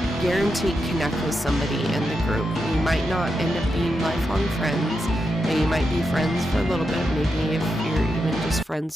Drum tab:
CC |----------------|x---x---x---x---|x---x---x---x---|x---x---x---x---|
HH |o---o---o---o---|----------------|----------------|----------------|
SD |----o-------o-o-|----o-------o---|----o-------o---|----o-------o---|
BD |o------oo-------|o-------o-----o-|o-------o-----o-|o-------o-----o-|

CC |x---x---x---x---|x---x---x---x---|
HH |----------------|----------------|
SD |----o-------o---|----o-------o---|
BD |o-------o-----o-|o-------o-----o-|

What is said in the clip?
guaranteed connect with somebody in the group. You might not end up being lifelong friends but you might be friends for a little bit maybe if you're even just friends